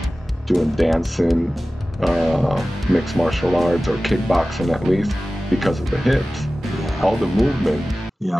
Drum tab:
CC |----------------|x---------------|----------------|----------------|
RD |b---b---b-------|----------------|----------------|----------------|
HH |----------------|----o---o---o---|o---o---o---o---|o---o---o---o---|
SD |----o-------o---|----o-------o---|----o-------o---|----o-------o---|
T2 |--------------o-|----------------|----------------|----------------|
FT |---------------o|----------------|----------------|----------------|
BD |o-o---ooo-o-----|o-----o---o---o-|o-o-----o-----o-|o-----o---o---o-|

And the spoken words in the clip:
doing dancing uh, mixed martial arts or kickboxing at least because of the hips Yeah. all the movement Yeah.